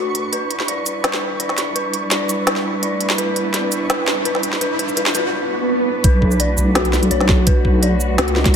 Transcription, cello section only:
0, 0, Header, 1, 2, 480
1, 0, Start_track
1, 0, Key_signature, 2, "minor"
1, 0, Tempo, 357143
1, 441, Time_signature, 4, 2, 24, 8
1, 11502, End_track
2, 0, Start_track
2, 0, Title_t, "Cello section"
2, 0, Program_c, 0, 48
2, 0, Note_on_c, 0, 57, 77
2, 0, Note_on_c, 0, 62, 72
2, 0, Note_on_c, 0, 66, 89
2, 0, Note_on_c, 0, 71, 78
2, 441, Note_off_c, 0, 57, 0
2, 596, Note_on_c, 0, 64, 83
2, 922, Note_on_c, 0, 55, 73
2, 1317, Note_off_c, 0, 66, 0
2, 8123, Note_off_c, 0, 55, 0
2, 8552, Note_on_c, 0, 66, 96
2, 8553, Note_on_c, 0, 57, 83
2, 9675, Note_off_c, 0, 64, 0
2, 11502, Note_off_c, 0, 57, 0
2, 11502, Note_off_c, 0, 62, 0
2, 11502, Note_off_c, 0, 66, 0
2, 11502, Note_off_c, 0, 71, 0
2, 11502, End_track
0, 0, End_of_file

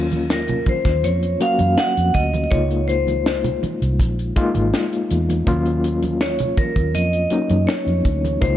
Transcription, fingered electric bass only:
0, 0, Header, 1, 3, 480
1, 0, Start_track
1, 0, Tempo, 738007
1, 1637, Time_signature, 4, 2, 24, 8
1, 5573, End_track
2, 0, Start_track
2, 0, Title_t, "Fingered electric bass"
2, 0, Program_c, 0, 33
2, 0, Note_on_c, 0, 39, 90
2, 410, Note_off_c, 0, 39, 0
2, 555, Note_on_c, 0, 39, 72
2, 678, Note_off_c, 0, 39, 0
2, 678, Note_on_c, 0, 41, 82
2, 880, Note_off_c, 0, 41, 0
2, 1038, Note_on_c, 0, 42, 78
2, 1139, Note_off_c, 0, 42, 0
2, 1284, Note_on_c, 0, 41, 70
2, 1382, Note_off_c, 0, 41, 0
2, 1397, Note_on_c, 0, 38, 76
2, 1599, Note_off_c, 0, 38, 0
2, 1637, Note_on_c, 0, 37, 88
2, 2331, Note_off_c, 0, 37, 0
2, 2484, Note_on_c, 0, 36, 79
2, 2602, Note_off_c, 0, 36, 0
2, 2602, Note_on_c, 0, 34, 84
2, 2803, Note_off_c, 0, 34, 0
2, 2966, Note_on_c, 0, 32, 79
2, 3064, Note_off_c, 0, 32, 0
2, 3325, Note_on_c, 0, 40, 75
2, 3524, Note_off_c, 0, 40, 0
2, 3559, Note_on_c, 0, 39, 99
2, 4252, Note_off_c, 0, 39, 0
2, 4398, Note_on_c, 0, 39, 78
2, 4520, Note_off_c, 0, 39, 0
2, 4520, Note_on_c, 0, 41, 75
2, 4721, Note_off_c, 0, 41, 0
2, 4879, Note_on_c, 0, 42, 79
2, 4979, Note_off_c, 0, 42, 0
2, 5116, Note_on_c, 0, 41, 78
2, 5218, Note_off_c, 0, 41, 0
2, 5239, Note_on_c, 0, 38, 72
2, 5440, Note_off_c, 0, 38, 0
2, 5477, Note_on_c, 0, 37, 84
2, 5573, Note_off_c, 0, 37, 0
2, 5573, End_track
3, 0, Start_track
3, 0, Title_t, "Muted fingered electric bass strokes"
3, 434, Note_on_c, 9, 29, 38
3, 499, Note_off_c, 9, 29, 0
3, 2365, Note_on_c, 9, 29, 41
3, 2430, Note_off_c, 9, 29, 0
3, 4279, Note_on_c, 9, 29, 37
3, 4344, Note_off_c, 9, 29, 0
3, 5573, End_track
0, 0, End_of_file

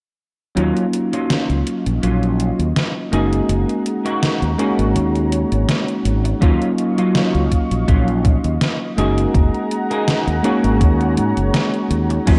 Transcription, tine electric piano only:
0, 0, Header, 1, 2, 480
1, 0, Start_track
1, 0, Key_signature, -6, "minor"
1, 0, Tempo, 731707
1, 373, Time_signature, 4, 2, 24, 8
1, 8123, End_track
2, 0, Start_track
2, 0, Title_t, "Tine electric piano"
2, 0, Program_c, 0, 4
2, 361, Note_on_c, 0, 54, 81
2, 366, Note_on_c, 0, 58, 74
2, 372, Note_on_c, 0, 61, 77
2, 376, Note_on_c, 0, 63, 75
2, 382, Note_on_c, 0, 65, 89
2, 489, Control_c, 0, 64, 127
2, 2002, Note_off_c, 0, 54, 0
2, 2005, Note_off_c, 0, 58, 0
2, 2008, Note_off_c, 0, 61, 0
2, 2010, Note_off_c, 0, 63, 0
2, 2013, Note_off_c, 0, 65, 0
2, 2043, Note_on_c, 0, 56, 74
2, 2048, Note_on_c, 0, 58, 65
2, 2052, Note_on_c, 0, 61, 65
2, 2058, Note_on_c, 0, 63, 67
2, 2060, Control_c, 0, 64, 0
2, 2062, Note_on_c, 0, 66, 80
2, 2190, Control_c, 0, 64, 127
2, 2963, Note_off_c, 0, 56, 0
2, 2966, Note_off_c, 0, 58, 0
2, 2968, Note_off_c, 0, 61, 0
2, 2971, Note_off_c, 0, 63, 0
2, 2973, Note_off_c, 0, 66, 0
2, 3003, Note_on_c, 0, 56, 87
2, 3008, Note_on_c, 0, 58, 73
2, 3014, Note_on_c, 0, 61, 75
2, 3017, Note_on_c, 0, 63, 76
2, 3019, Control_c, 0, 64, 0
2, 3023, Note_on_c, 0, 66, 95
2, 3150, Control_c, 0, 64, 127
2, 4163, Note_off_c, 0, 56, 0
2, 4166, Note_off_c, 0, 58, 0
2, 4169, Note_off_c, 0, 61, 0
2, 4170, Note_off_c, 0, 63, 0
2, 4173, Note_off_c, 0, 66, 0
2, 4200, Note_on_c, 0, 54, 83
2, 4207, Note_on_c, 0, 58, 73
2, 4211, Note_on_c, 0, 61, 75
2, 4216, Note_on_c, 0, 63, 73
2, 4219, Control_c, 0, 64, 0
2, 4221, Note_on_c, 0, 65, 92
2, 4344, Control_c, 0, 64, 127
2, 5842, Note_off_c, 0, 54, 0
2, 5845, Note_off_c, 0, 58, 0
2, 5847, Note_off_c, 0, 61, 0
2, 5850, Note_off_c, 0, 63, 0
2, 5852, Note_off_c, 0, 65, 0
2, 5882, Note_on_c, 0, 56, 76
2, 5886, Note_on_c, 0, 58, 69
2, 5892, Note_on_c, 0, 61, 71
2, 5896, Note_on_c, 0, 63, 68
2, 5901, Control_c, 0, 64, 0
2, 5902, Note_on_c, 0, 66, 80
2, 6034, Control_c, 0, 64, 127
2, 6803, Note_off_c, 0, 56, 0
2, 6805, Note_off_c, 0, 58, 0
2, 6808, Note_off_c, 0, 61, 0
2, 6810, Note_off_c, 0, 63, 0
2, 6813, Note_off_c, 0, 66, 0
2, 6839, Note_on_c, 0, 56, 88
2, 6844, Note_on_c, 0, 58, 81
2, 6850, Note_on_c, 0, 61, 79
2, 6855, Note_on_c, 0, 63, 83
2, 6859, Note_on_c, 0, 66, 94
2, 6861, Control_c, 0, 64, 0
2, 6973, Control_c, 0, 64, 127
2, 8001, Note_off_c, 0, 56, 0
2, 8004, Note_off_c, 0, 58, 0
2, 8007, Note_off_c, 0, 61, 0
2, 8009, Note_off_c, 0, 63, 0
2, 8011, Note_off_c, 0, 66, 0
2, 8040, Note_on_c, 0, 54, 84
2, 8045, Note_on_c, 0, 58, 78
2, 8050, Note_on_c, 0, 61, 82
2, 8056, Note_on_c, 0, 63, 77
2, 8060, Control_c, 0, 64, 0
2, 8060, Note_on_c, 0, 65, 93
2, 8123, Note_off_c, 0, 54, 0
2, 8123, Note_off_c, 0, 58, 0
2, 8123, Note_off_c, 0, 61, 0
2, 8123, Note_off_c, 0, 63, 0
2, 8123, Note_off_c, 0, 65, 0
2, 8123, End_track
0, 0, End_of_file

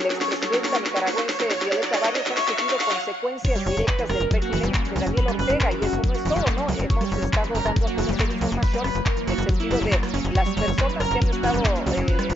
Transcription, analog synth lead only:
0, 0, Header, 1, 2, 480
1, 0, Start_track
1, 0, Key_signature, 6, "major"
1, 0, Tempo, 431655
1, 1914, Time_signature, 4, 2, 24, 8
1, 13713, End_track
2, 0, Start_track
2, 0, Title_t, "Analog synth lead"
2, 0, Program_c, 0, 81
2, 233, Note_on_c, 0, 73, 92
2, 334, Note_off_c, 0, 73, 0
2, 473, Note_on_c, 0, 73, 98
2, 574, Note_off_c, 0, 73, 0
2, 712, Note_on_c, 0, 73, 91
2, 813, Note_off_c, 0, 73, 0
2, 953, Note_on_c, 0, 73, 98
2, 1054, Note_off_c, 0, 73, 0
2, 1193, Note_on_c, 0, 73, 95
2, 1294, Note_off_c, 0, 73, 0
2, 1432, Note_on_c, 0, 73, 106
2, 1533, Note_off_c, 0, 73, 0
2, 1673, Note_on_c, 0, 73, 93
2, 1774, Note_off_c, 0, 73, 0
2, 1912, Note_on_c, 0, 73, 99
2, 2013, Note_off_c, 0, 73, 0
2, 2153, Note_on_c, 0, 73, 101
2, 2253, Note_off_c, 0, 73, 0
2, 2392, Note_on_c, 0, 73, 101
2, 2493, Note_off_c, 0, 73, 0
2, 2632, Note_on_c, 0, 73, 104
2, 2733, Note_off_c, 0, 73, 0
2, 2873, Note_on_c, 0, 73, 107
2, 2974, Note_off_c, 0, 73, 0
2, 3112, Note_on_c, 0, 73, 107
2, 3213, Note_off_c, 0, 73, 0
2, 3833, Note_on_c, 0, 73, 100
2, 3933, Note_off_c, 0, 73, 0
2, 4073, Note_on_c, 0, 73, 95
2, 4173, Note_off_c, 0, 73, 0
2, 4313, Note_on_c, 0, 71, 87
2, 4414, Note_off_c, 0, 71, 0
2, 4553, Note_on_c, 0, 70, 101
2, 4704, Note_off_c, 0, 70, 0
2, 4913, Note_on_c, 0, 66, 100
2, 5064, Note_off_c, 0, 66, 0
2, 5753, Note_on_c, 0, 71, 98
2, 5854, Note_off_c, 0, 71, 0
2, 5993, Note_on_c, 0, 71, 94
2, 6094, Note_off_c, 0, 71, 0
2, 6233, Note_on_c, 0, 70, 88
2, 6334, Note_off_c, 0, 70, 0
2, 6473, Note_on_c, 0, 66, 100
2, 6624, Note_off_c, 0, 66, 0
2, 6833, Note_on_c, 0, 66, 98
2, 6984, Note_off_c, 0, 66, 0
2, 7673, Note_on_c, 0, 73, 98
2, 7774, Note_off_c, 0, 73, 0
2, 7913, Note_on_c, 0, 73, 92
2, 8014, Note_off_c, 0, 73, 0
2, 8153, Note_on_c, 0, 71, 89
2, 8254, Note_off_c, 0, 71, 0
2, 8393, Note_on_c, 0, 70, 100
2, 8544, Note_off_c, 0, 70, 0
2, 8753, Note_on_c, 0, 66, 97
2, 8904, Note_off_c, 0, 66, 0
2, 9593, Note_on_c, 0, 71, 103
2, 9694, Note_off_c, 0, 71, 0
2, 9833, Note_on_c, 0, 71, 93
2, 9934, Note_off_c, 0, 71, 0
2, 10073, Note_on_c, 0, 70, 85
2, 10173, Note_off_c, 0, 70, 0
2, 10313, Note_on_c, 0, 66, 99
2, 10464, Note_off_c, 0, 66, 0
2, 10673, Note_on_c, 0, 64, 99
2, 10824, Note_off_c, 0, 64, 0
2, 11513, Note_on_c, 0, 73, 98
2, 11614, Note_off_c, 0, 73, 0
2, 11754, Note_on_c, 0, 73, 92
2, 11854, Note_off_c, 0, 73, 0
2, 11994, Note_on_c, 0, 71, 88
2, 12094, Note_off_c, 0, 71, 0
2, 12234, Note_on_c, 0, 70, 101
2, 12384, Note_off_c, 0, 70, 0
2, 12594, Note_on_c, 0, 66, 102
2, 12744, Note_off_c, 0, 66, 0
2, 13434, Note_on_c, 0, 71, 101
2, 13534, Note_off_c, 0, 71, 0
2, 13673, Note_on_c, 0, 71, 94
2, 13713, Note_off_c, 0, 71, 0
2, 13713, End_track
0, 0, End_of_file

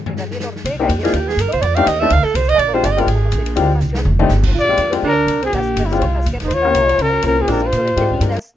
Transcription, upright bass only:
0, 0, Header, 1, 3, 480
1, 0, Start_track
1, 0, Tempo, 243902
1, 1275, Time_signature, 4, 2, 24, 8
1, 16519, End_track
2, 0, Start_track
2, 0, Title_t, "Upright bass"
2, 0, Program_c, 0, 32
2, 1268, Note_on_c, 0, 36, 88
2, 1736, Note_off_c, 0, 36, 0
2, 1750, Note_on_c, 0, 41, 94
2, 2217, Note_off_c, 0, 41, 0
2, 2233, Note_on_c, 0, 39, 81
2, 2679, Note_off_c, 0, 39, 0
2, 2691, Note_on_c, 0, 43, 83
2, 2858, Note_on_c, 0, 39, 56
2, 2887, Note_off_c, 0, 43, 0
2, 3011, Note_off_c, 0, 39, 0
2, 3023, Note_on_c, 0, 36, 74
2, 3163, Note_off_c, 0, 36, 0
2, 3175, Note_on_c, 0, 41, 87
2, 3648, Note_off_c, 0, 41, 0
2, 3671, Note_on_c, 0, 39, 93
2, 4136, Note_off_c, 0, 39, 0
2, 4149, Note_on_c, 0, 38, 87
2, 4399, Note_off_c, 0, 38, 0
2, 4609, Note_on_c, 0, 36, 97
2, 5067, Note_off_c, 0, 36, 0
2, 5079, Note_on_c, 0, 34, 84
2, 5558, Note_off_c, 0, 34, 0
2, 5580, Note_on_c, 0, 31, 96
2, 6026, Note_off_c, 0, 31, 0
2, 6038, Note_on_c, 0, 32, 84
2, 6517, Note_off_c, 0, 32, 0
2, 6541, Note_on_c, 0, 34, 91
2, 7008, Note_off_c, 0, 34, 0
2, 7027, Note_on_c, 0, 38, 92
2, 7487, Note_off_c, 0, 38, 0
2, 7499, Note_on_c, 0, 36, 96
2, 7967, Note_off_c, 0, 36, 0
2, 7976, Note_on_c, 0, 29, 89
2, 8440, Note_off_c, 0, 29, 0
2, 8452, Note_on_c, 0, 31, 98
2, 8902, Note_off_c, 0, 31, 0
2, 8914, Note_on_c, 0, 34, 81
2, 9394, Note_off_c, 0, 34, 0
2, 9404, Note_on_c, 0, 41, 89
2, 9880, Note_off_c, 0, 41, 0
2, 9893, Note_on_c, 0, 38, 77
2, 10354, Note_off_c, 0, 38, 0
2, 10366, Note_on_c, 0, 36, 83
2, 10842, Note_off_c, 0, 36, 0
2, 10883, Note_on_c, 0, 34, 82
2, 11328, Note_off_c, 0, 34, 0
2, 11339, Note_on_c, 0, 31, 88
2, 11810, Note_off_c, 0, 31, 0
2, 11832, Note_on_c, 0, 36, 87
2, 12296, Note_off_c, 0, 36, 0
2, 12316, Note_on_c, 0, 34, 89
2, 12477, Note_off_c, 0, 34, 0
2, 12477, Note_on_c, 0, 32, 56
2, 12626, Note_off_c, 0, 32, 0
2, 12638, Note_on_c, 0, 29, 70
2, 12783, Note_off_c, 0, 29, 0
2, 12796, Note_on_c, 0, 39, 77
2, 13260, Note_off_c, 0, 39, 0
2, 13271, Note_on_c, 0, 36, 95
2, 13724, Note_off_c, 0, 36, 0
2, 13736, Note_on_c, 0, 37, 79
2, 14211, Note_off_c, 0, 37, 0
2, 14235, Note_on_c, 0, 36, 86
2, 14701, Note_off_c, 0, 36, 0
2, 14712, Note_on_c, 0, 34, 78
2, 15180, Note_off_c, 0, 34, 0
2, 15201, Note_on_c, 0, 46, 92
2, 15665, Note_off_c, 0, 46, 0
2, 15676, Note_on_c, 0, 44, 81
2, 16130, Note_off_c, 0, 44, 0
2, 16142, Note_on_c, 0, 43, 86
2, 16519, Note_off_c, 0, 43, 0
2, 16519, End_track
3, 0, Start_track
3, 0, Title_t, "Muted upright bass strokes"
3, 4411, Note_on_c, 9, 29, 41
3, 4608, Note_off_c, 9, 29, 0
3, 16519, End_track
0, 0, End_of_file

